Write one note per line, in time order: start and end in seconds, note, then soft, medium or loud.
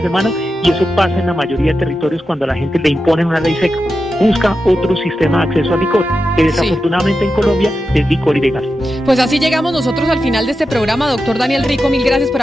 0.00 0.20 C3 medium
0.00 0.20 E4 medium
0.00 0.20 A#4 loud
0.20 0.65 C3 medium
0.20 0.67 G4 medium
0.64 1.25 F2 loud
0.64 1.56 F3 medium
0.64 1.99 F4 medium
1.11 1.55 C4 medium
1.57 1.87 C2 medium
1.57 2.02 F3 medium
2.04 2.48 C4 medium
2.50 3.09 F2 medium
2.50 3.39 F3 medium
2.95 3.68 F4 soft
2.95 3.68 G#4 medium
2.95 3.68 G5 soft
3.37 4.28 C3 medium
3.37 3.42 A#4 medium
3.41 4.00 C2 medium
3.41 3.89 G#4 medium
3.86 4.22 F4 soft
3.86 4.22 G4 soft
3.86 4.11 G4 medium
3.86 4.22 G#4 medium
4.12 4.33 F4 medium
4.31 4.90 A#1 medium
4.31 5.18 A#3 medium
4.35 5.64 A#4 loud
4.75 5.47 F4 soft
4.75 5.47 A#4 soft
4.75 5.48 C5 medium
5.20 5.79 G#1 medium
5.20 6.07 F3 medium
5.20 5.44 C#4 medium
5.43 5.68 C4 medium
5.64 6.00 F4 soft
5.64 6.77 F4 medium
5.64 6.00 A#4 soft
5.64 6.01 C5 medium
6.09 6.67 G1 loud
6.09 6.52 G3 medium
6.53 7.25 F4 soft
6.53 7.25 G4 soft
6.53 7.25 A#4 medium
6.97 7.56 C#2 medium
6.97 7.85 G3 medium
6.97 7.41 C5 loud
7.42 7.79 F4 medium
7.42 7.79 G4 soft
7.42 7.66 A#4 medium
7.42 7.79 A#4 medium
7.64 8.98 G4 medium
7.88 8.47 C2 loud
7.88 8.77 C3 medium
8.33 8.70 C4 soft
8.33 8.70 F4 soft
8.33 8.70 G4 medium
8.79 9.41 C2 medium
8.79 9.71 C3 medium
8.79 9.70 C4 medium
9.25 10.02 C4 soft
9.25 10.02 E4 soft
9.25 10.02 G4 medium
9.73 10.35 C2 medium
9.73 10.65 G3 medium
9.73 10.42 E4 loud
10.20 10.95 C4 soft
10.20 10.95 E4 soft
10.20 10.95 G5 soft
10.67 11.27 G#1 medium
10.67 11.56 C3 medium
10.71 11.17 G#4 medium
11.13 11.49 C4 medium
11.13 11.50 E4 soft
11.13 11.50 G4 soft
11.18 11.39 G4 medium
11.41 11.62 F4 medium
11.59 12.16 G1 medium
11.59 12.39 G3 medium
11.64 11.68 B4 medium
11.68 11.74 C5 medium
11.78 12.39 B4 medium
12.03 12.39 F4 soft
12.03 12.39 G4 soft
12.03 12.39 B4 medium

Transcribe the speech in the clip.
semana y eso pasa en la mayoría de territorios cuando a la gente le imponen una ley seca. Busca otro sistema de acceso al licor, que desafortunadamente en Colombia es licor ilegal. Pues así llegamos nosotros al final de este programa. Doctor Daniel Rico, mil gracias por